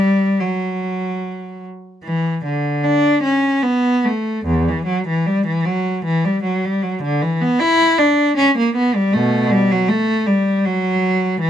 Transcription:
cello
Already playing: G3
0.40 F#3
2.04 E3
2.45 D3
2.84 D4
3.23 C#4
3.63 B3
4.05 A3
4.45 E2
4.68 E3
4.86 F#3
5.08 E3
5.26 G3
5.46 E3
5.65 F#3
6.05 E3
6.25 G3
6.43 F#3
6.65 G3
6.83 F#3
7.03 D3
7.22 E3
7.41 B3
7.59 E4
7.98 D4
8.37 C#4
8.58 A#3
8.76 B3
8.95 G3
9.13 B2 A3
9.51 G3
9.71 F#3
9.88 A3
10.27 G3
10.64 F#3
11.41 E3

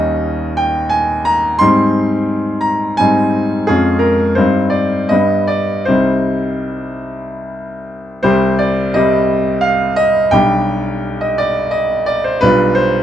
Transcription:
grand piano
Already playing: D#2 G3 C#4 D#4 D#5
0.57 G5
0.89 G#5
1.25 A#5
1.59 G#2 G3 C4 D#4 C6
2.61 A#5
2.97 G#2 G3 C4 D#4 G#5
3.67 F2 G#3 C#4 F4 G#4
3.99 A#4
4.35 G2 G3 C4 D#4 C5
4.70 D5
5.09 G2 G3 B3 D4 D#5
5.47 D5
5.85 C2 G3 C4 D#4 C5
8.23 C2 G3 C4 G4 C5
8.59 D5
8.94 C2 G3 C4 G4 D#5
9.61 F5
9.96 D#5
10.31 B1 G3 D4 G4 G5
11.21 D#5
11.38 D5
11.71 D#5
12.06 D5
12.24 C5
12.41 B1 G3 D4 F4 B4
12.75 C5

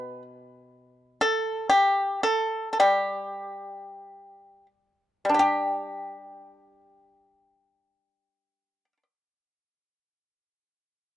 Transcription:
pipa
Already playing: B2 B4
1.21 A4
1.69 G4
2.23 A4
2.73 A4
2.80 G3 G4
5.25 G3
5.29 D4
5.34 G4
5.39 G4

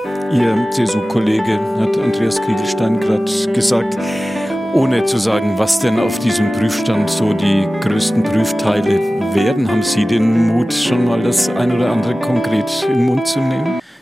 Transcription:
hollow-body jazz guitar
0.04 D3 G3 B3 A4
0.40 A4
0.53 G3 A4
0.89 B4
1.03 A2
1.39 A4
1.51 G3
1.87 G4
1.99 D3 G4
2.36 A4
2.48 G3
2.53 F#4
2.97 A2
3.02 G4
3.31 G3
3.47 G3
3.82 A4
3.97 G2 D3 B3 D4 E4
4.36 D4
4.50 E4
4.81 D4
4.98 G4
5.32 E4
5.81 E4
5.96 B2 D3 A3 D4 F4
6.29 F4
6.45 A3 D4
6.79 E4
6.94 E2 E3 G3 D4
7.26 G3
7.42 G3 D4 G#4
7.74 G#4
7.89 A2 E3 G3 B3
8.25 D4
8.39 E4
8.74 B3
8.86 G4
9.21 E4
9.37 B2 F#4
9.69 C3 F4
9.86 D3 A3 C4
10.20 C4
10.35 E3
10.69 D3
10.85 C#3 F3 G3 B3
11.21 G3
11.37 G3 B3 F4
11.70 F4
11.86 C3 E3 B3 D4 E4
12.21 D4
12.36 E4
12.82 G4
13.17 E4
13.35 C3
13.66 B2 E4

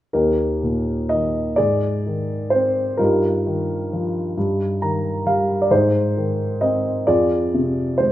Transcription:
grand piano
0.13 D#2 D#4 G4 A#4
0.63 A#2
1.09 D#3 D#5
1.56 G#2 G#4 D5
2.07 D#3
2.50 C4 C5
2.97 G2 D#4 F4 A#4
3.46 D#3
3.93 F3
4.37 G2
4.82 D#3 A#5
5.27 G3 F5
5.62 D5
5.71 G#2 D#4 G#4 C5
6.17 D#3
6.61 C4 D#5
7.07 F2 F4 G#4 D5
7.54 C3
7.98 G#3 C5

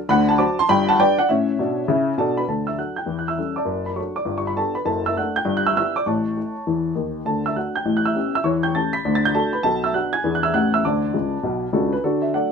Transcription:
upright piano
0.09 D2 D3 F#5 B5
0.29 F#5 A5
0.38 F#3 D4 C5 A5 D6
0.59 A5 C6
0.69 G1 G2 G5 B5
0.89 F#5 A5
0.99 G3 D4 B4 D5 G5
1.19 D5 F#5
1.29 A2 C#4 C#5 E5
1.59 B2 D4
1.88 C#3 E4
2.18 B2 D4 A4 A5
2.37 B4 B5
2.48 D2 D3 A4 A5
2.67 E5 E6
2.78 F#3 D4 A4 F#5 F#6
2.96 G5 G6
3.06 E2 E3
3.19 F#6
3.28 E5 E6
3.38 G3 C#4 A4
3.56 D5 A5 D6
3.65 F#1 F#2
3.86 B5
3.95 F#3 D4 A4 C#5 C#6
4.16 D5 D6
4.25 G1 G2
4.38 C#6
4.47 B5
4.57 B3 D4 G4 A4 A5
4.75 B4 B5
4.85 F#1 F#2 A4 A5
5.06 E5 E6
5.17 A3 D4 A4 F#5 F#6
5.36 G5 G6
5.45 G1 G2
5.57 F#6
5.67 E5 E6
5.76 B3 E4 G4 E5 E6
5.96 D5 D6
6.06 A1 A2 C#5 A5 C#6
6.37 A3 E4
6.67 E2 E3
6.95 D#2 D#3
7.25 D2 D3 A4 A5
7.46 E5 E6
7.56 A3 D4 F#4 F#5 F#6
7.76 G5 G6
7.85 A1 A2
7.97 F#6
8.05 E5 E6
8.15 B3 C#4 G4
8.35 E5 E6
8.44 E2 E3 C#5 C#6
8.63 G5 G6
8.75 A3 C#4 G4 A5 A6
8.93 B5 B6
9.05 D2 D3
9.15 A6
9.25 G6
9.34 A3 D4 F#4 A4 A5
9.53 B4 B5
9.63 B1 B2 A4 A5
9.84 E5 E6
9.93 B3 D4 F#4 F#5 F#6
10.13 G#5 G#6
10.24 E2 E3 B3 D4 G#4
10.35 F#6
10.43 E5 E6
10.54 A1 A2 B3 C#4 G4 F#5 F#6
10.74 E5 E6
10.84 D2 D3 D5 A5 D6
11.14 C#2 C#3
11.43 B1 B2
11.73 C#2 C#3 D4 F#4 A4
11.93 B4
12.04 D3 D4 F#4 A4
12.22 E5
12.34 F#3 A3 D4 A4 D5 F#5

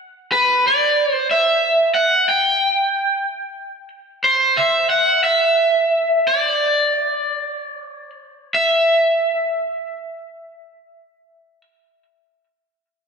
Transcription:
overdriven electric guitar
0.32 B4
0.67 D5
1.12 C5
1.31 E5
1.94 F#5
2.29 G5
4.24 C5
4.57 E5
4.90 F#5
5.24 E5
6.28 D5
8.55 E5

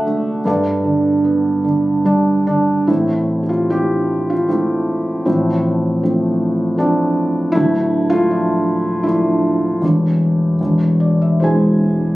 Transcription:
felt piano
Already playing: D3 A3 D4 F#4 A4 D5 E5 F#5
0.06 A3
0.45 G2 A4 B4 D5
0.84 D3
1.24 B3
1.64 D3
2.05 G3 D4
2.47 D3 D4
2.87 A1 A2 A3 C4 E4
3.43 G4
3.49 F4
3.70 A3 C4 E4 G4
4.30 F4
4.48 A3 C4 E4
5.25 A1 A2 F3 A3 C4
6.03 F3 A3 C4
6.78 F3 A3 C4 D4
7.52 D1 D2 A3 E4
8.10 A3 F4
8.30 F3 D4 E5
9.03 F3 A3 D4 E4
9.82 E1 E2
10.61 E1 E2
11.00 D5
11.22 E5
11.40 B2 G#3 E4 G#4 C5 G#5

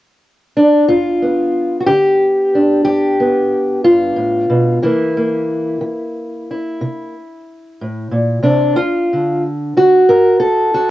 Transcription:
steel-string acoustic guitar
0.56 D4
0.88 G2 F4
1.22 B3
1.81 F#4
1.87 D3 G4
2.55 D4
2.85 G2 G4
3.20 B3
3.84 G2 F4
4.16 A2
4.50 B2
4.83 C3 E3 A#3 E4
5.17 A#3
5.81 E3
6.51 E4
6.81 C3
7.81 A2
8.11 A#2
8.43 C3 D4
8.76 D2 F4
9.13 D3
9.77 D3 F#4
10.09 A#4
10.40 A4
10.74 D2 F#4

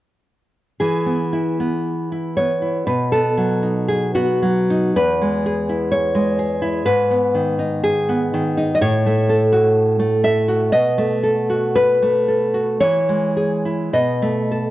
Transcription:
nylon-string guitar
0.80 E3 G#4
1.06 B3
1.33 E4
1.60 B3
2.12 E4
2.37 B3 C#5
2.62 E4
2.87 B2 B4
3.12 B3 A4
3.38 F#3
3.63 D#4
3.89 G#4
4.15 B3 F#4
4.42 F#3
4.70 D#4
4.96 E2 B4
5.22 G#3
5.46 G#4
5.69 E4
5.91 C#5
6.15 G#3
6.39 G#4
6.62 E4
6.85 G#2 B4
7.11 B3
7.35 D#3
7.59 D#4
7.84 G#4
8.09 B3
8.34 D#3
8.57 D#4
8.75 D#5
8.81 A2 C#5
9.06 A3
9.29 A4
9.52 F#4
9.99 A3
10.24 A4 E5
10.48 F#4
10.72 B2 D#5
10.98 A3
11.23 A4
11.49 F#4
11.75 B4
12.02 A3
12.28 A4
12.54 F#4
12.80 E3 C#5
13.09 G#3
13.37 G#4
13.65 E4
13.93 B2 D#5
14.22 A3
14.51 A4

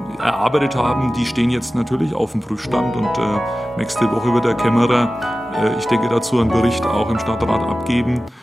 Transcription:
grand piano
Already playing: B1 F#3 B3 C#4 D#4 B4 C#5 D#5 E5 F#5 G#5 A#5 B5 C#6 D#6
0.20 E5 A#5 C#6 E6
0.53 C#5 F#5 A#5 C#6
0.76 D#2 F#3
0.80 A#3 C#4 D#4
0.85 D#5 G#5 B5 D#6
2.64 B1 F#3 B3
2.71 D#4 A#4 D#5 F#5 A#5
3.03 B4 E5 G#5 B5
3.34 C#5 F#5 A#5 C#6
3.96 D#5 G#5 B5 D#6
4.26 B4 E5 G#5 B5
4.50 A1 G#3 C#4
4.56 E4 D#5 B5 D#6
4.60 G#5
4.91 E5 A5 C#6 E6
5.22 F#5 B5 D#6 F#6
5.54 A4 D#5 F#5 A5
5.86 B4 E5 G#5 B5
6.41 E2 G#3
6.46 C#4 E4 F#4
6.50 C#5 F#5 A5 C#6
6.83 D5 G#5 B5 D6
7.15 E5 A5 C#6 E6
7.39 E2 G#3
7.44 C#4 E4
7.48 F#4 B4 E5 G#5 B5

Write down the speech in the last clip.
erarbeitet haben, die stehen jetzt natürlich auf dem Prüfstand. Und nächste Woche wird der Kämmerer, ich denke dazu, einen Bericht auch im Stadtrat abgeben,